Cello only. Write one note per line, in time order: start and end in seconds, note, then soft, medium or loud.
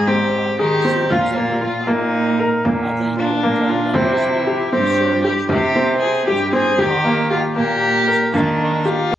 0.00 0.43 G#2 medium
0.59 1.00 D#3 medium
1.10 1.72 A#2 medium
1.88 2.50 A#2 medium
2.65 3.28 A#2 medium
3.43 3.85 A#2 medium
3.95 4.57 C3 medium
4.73 5.35 G2 medium
5.50 6.12 C3 medium
6.27 6.69 G2 medium
6.79 7.41 D#3 medium
7.56 8.18 A#2 medium
8.34 8.96 D#3 medium